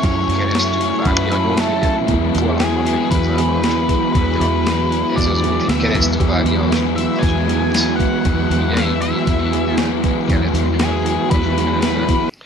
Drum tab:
HH |oooooooo|oooooooo|oooooooo|oooooooo|
SD |--o---o-|--o---o-|--o---o-|--o---o-|
BD |o---o--o|o---o--o|o---o--o|o---o--o|

HH |oooooooo|oooooooo|
SD |--o---o-|--o---o-|
BD |o---o--o|o---o--o|